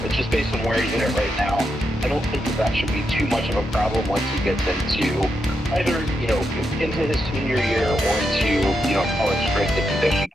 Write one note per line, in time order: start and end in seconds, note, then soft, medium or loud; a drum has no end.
0.00 0.21 D1 medium
0.00 0.73 D2 medium
0.00 0.73 A2 medium
0.00 0.74 D3 loud
0.10 0.29 D2 medium
0.10 0.29 A2 medium
0.10 kick medium
0.31 0.48 D1 loud
0.31 0.51 D2 medium
0.31 0.51 A2 medium
0.31 kick loud
0.31 crash medium
0.53 0.70 F#1 medium
0.53 0.72 D2 medium
0.53 0.72 A2 medium
0.53 kick medium
0.64 kick medium
0.73 0.89 G1 medium
0.73 0.93 G2 medium
0.73 0.93 D3 medium
0.73 0.94 G3 loud
0.73 snare medium
0.87 snare medium
0.94 1.11 C2 medium
0.94 1.14 G2 medium
0.94 1.14 D3 medium
0.94 snare medium
1.08 snare medium
1.15 1.33 D1 loud
1.15 1.35 D2 medium
1.15 1.36 A2 loud
1.15 1.37 D3 loud
1.15 kick loud
1.15 crash medium
1.36 1.55 D1 medium
1.36 1.57 D2 medium
1.36 1.57 A2 medium
1.36 kick medium
1.49 kick medium
1.59 1.78 D2 medium
1.59 1.75 D2 medium
1.59 1.78 A2 medium
1.59 snare loud
1.59 crash medium
1.80 1.97 D1 medium
1.80 2.00 D2 medium
1.80 2.00 A2 medium
1.80 kick medium
2.01 2.18 D1 medium
2.01 2.21 D2 medium
2.01 2.21 A2 medium
2.01 kick loud
2.01 crash medium
2.23 2.40 D1 medium
2.23 2.42 D2 medium
2.23 2.43 A2 medium
2.23 kick medium
2.35 kick medium
2.45 2.61 D1 medium
2.45 2.64 D2 medium
2.45 2.64 A2 medium
2.45 snare loud
2.45 crash medium
2.66 2.83 D1 medium
2.66 2.86 D2 medium
2.66 2.86 A2 medium
2.66 kick medium
2.88 3.04 D1 loud
2.88 3.07 D2 medium
2.88 3.07 A2 medium
2.88 4.15 D3 loud
2.88 kick loud
2.88 crash medium
3.09 3.25 D1 medium
3.09 3.28 D2 medium
3.09 3.28 A2 medium
3.09 kick medium
3.20 kick medium
3.30 3.63 D1 medium
3.30 3.49 D2 medium
3.30 3.49 A2 medium
3.30 snare loud
3.30 crash medium
3.51 3.71 D2 medium
3.51 3.71 A2 medium
3.51 kick medium
3.72 3.89 D1 medium
3.72 3.92 D2 medium
3.72 3.92 A2 medium
3.72 kick loud
3.72 crash medium
3.94 4.11 D1 medium
3.94 4.13 D2 medium
3.94 4.13 A2 medium
3.94 kick loud
4.05 kick medium
4.15 4.31 C2 medium
4.15 4.36 C3 medium
4.15 4.36 G3 loud
4.15 4.36 C4 loud
4.15 snare loud
4.15 crash medium
4.37 4.53 E1 medium
4.37 4.56 C3 medium
4.37 4.56 G3 medium
4.37 kick medium
4.58 4.74 D1 loud
4.58 4.78 D2 medium
4.58 4.79 A2 medium
4.58 4.79 D3 medium
4.58 kick loud
4.58 crash medium
4.80 4.96 D1 medium
4.80 4.99 D2 medium
4.80 4.99 A2 medium
4.80 kick medium
4.91 kick medium
5.01 5.17 D2 medium
5.01 5.20 D2 medium
5.01 5.20 A2 medium
5.01 snare loud
5.01 crash medium
5.22 5.39 D1 medium
5.22 5.41 D2 medium
5.22 5.42 A2 medium
5.22 kick medium
5.43 5.60 D1 medium
5.43 5.63 D2 medium
5.43 5.63 A2 medium
5.43 kick loud
5.43 crash medium
5.65 5.81 D1 medium
5.65 5.84 D2 medium
5.65 5.84 A2 medium
5.65 kick loud
5.76 kick medium
5.84 6.01 D1 medium
5.84 6.05 D2 medium
5.84 6.05 A2 medium
5.84 snare loud
5.84 crash medium
6.07 6.23 D1 medium
6.07 6.26 D2 medium
6.07 6.27 A2 medium
6.07 kick medium
6.28 6.45 D1 loud
6.28 6.48 D2 medium
6.28 6.48 A2 medium
6.28 7.55 D3 loud
6.28 kick loud
6.28 snare medium
6.41 snare medium
6.49 6.66 D1 loud
6.49 6.69 D2 medium
6.49 6.69 A2 medium
6.62 snare medium
6.70 7.03 D1 medium
6.70 6.90 D2 medium
6.70 6.90 A2 loud
6.70 high tom medium
6.91 7.11 D2 medium
6.91 7.11 A2 medium
6.91 high tom medium
7.04 mid tom medium
7.13 7.30 D1 loud
7.13 7.32 D2 medium
7.13 7.32 A2 medium
7.13 kick loud
7.25 mid tom medium
7.34 7.50 F#1 medium
7.34 7.54 D2 medium
7.34 7.54 A2 medium
7.34 mid tom loud
7.55 7.71 G1 medium
7.55 7.75 G2 medium
7.55 7.76 D3 medium
7.55 7.76 G3 medium
7.55 7.77 D5 medium
7.55 7.79 G5 loud
7.55 mid tom loud
7.67 floor tom medium
7.76 7.93 F1 medium
7.76 7.96 G2 medium
7.76 7.96 D3 medium
7.76 7.98 D5 medium
7.76 7.99 F5 medium
7.76 floor tom loud
7.88 floor tom medium
7.98 8.16 D1 loud
7.98 8.19 D2 medium
7.98 8.18 A2 loud
7.98 8.19 D3 medium
7.98 8.18 A4 loud
7.98 8.21 E5 loud
7.98 kick loud
7.98 crash loud
7.98 crash medium
8.19 8.37 D1 medium
8.19 8.29 D2 medium
8.19 8.29 A2 medium
8.19 8.40 B4 medium
8.19 8.42 D5 medium
8.30 8.39 D2 medium
8.30 8.39 A2 medium
8.41 8.58 D1 loud
8.41 8.60 D2 loud
8.41 8.60 A2 medium
8.41 8.61 A4 medium
8.41 8.63 E5 medium
8.41 kick medium
8.41 crash medium
8.62 8.80 D1 loud
8.62 8.72 D2 medium
8.62 8.71 A2 medium
8.62 8.83 D5 medium
8.62 8.84 F5 loud
8.62 kick loud
8.72 8.83 D2 medium
8.72 8.83 A2 medium
8.82 9.00 C2 medium
8.82 8.94 D2 medium
8.82 8.93 A2 medium
8.82 9.04 D5 loud
8.82 9.04 F5 loud
8.82 snare loud
8.82 crash medium
8.95 9.05 D2 medium
8.95 9.04 A2 medium
9.03 9.22 F1 medium
9.03 9.15 D2 medium
9.03 9.14 A2 medium
9.03 9.24 D3 loud
9.03 9.46 G5 loud
9.08 9.46 D5 medium
9.16 9.25 D2 medium
9.16 9.25 A2 medium
9.26 9.43 D1 medium
9.26 9.36 D2 medium
9.26 9.36 A2 loud
9.26 9.48 D3 medium
9.26 crash medium
9.37 9.47 D2 medium
9.37 9.47 A2 medium
9.46 9.65 G1 medium
9.46 9.57 G2 loud
9.46 9.56 D3 loud
9.46 9.57 G3 loud
9.46 9.68 D5 medium
9.46 9.66 F5 medium
9.46 kick medium
9.57 9.67 G2 medium
9.57 9.68 D3 medium
9.66 9.86 G1 loud
9.66 9.88 G2 medium
9.66 9.88 D3 medium
9.66 9.88 B4 medium
9.66 9.90 E5 medium
9.66 kick loud
9.66 crash medium
9.88 10.08 D2 medium
9.88 10.00 G2 medium
9.88 10.00 D3 medium
9.88 10.10 B4 medium
9.88 10.09 D5 medium
10.01 10.10 G2 medium
10.01 10.10 D3 medium
10.11 10.26 G2 medium
10.11 10.26 D3 loud
10.11 10.26 D5 medium
10.11 10.26 G5 medium
10.11 kick medium
10.11 crash medium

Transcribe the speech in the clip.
But just based on where he's at right now, I don't think that that should be too much of a problem once he gets into either you know into his senior year or into you know college strength and conditioning